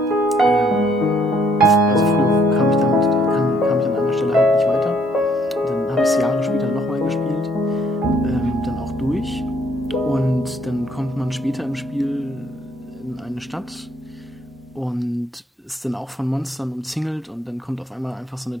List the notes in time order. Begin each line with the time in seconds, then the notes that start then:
Already playing: G#2 B3 D#4 G#5
0.11 G#4
0.39 B3 F#5
0.71 G#3
1.01 D#3
1.32 G#3
1.61 G#2 G#5
1.95 E3
2.28 G#3
2.60 C#4
2.93 E4
3.27 G#4
3.62 C#5
3.97 G#4
4.34 C#5 E5
4.73 G#4
5.15 C#5
5.56 G#4
5.97 C#4 D#5
6.47 G#3
7.01 E3
7.55 G#3
8.02 G#1 D#2 G#5
9.91 G#4 B4 D#5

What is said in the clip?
Ähm, also früher kam ich damit, kam, kam ich an einer Stelle halt nicht weiter. Dann habe ich es Jahre später nochmal gespielt, ähm, dann auch durch. Und dann kommt man später im Spiel in eine Stadt und ist dann auch von Monstern umzingelt und dann kommt auf einmal einfach so eine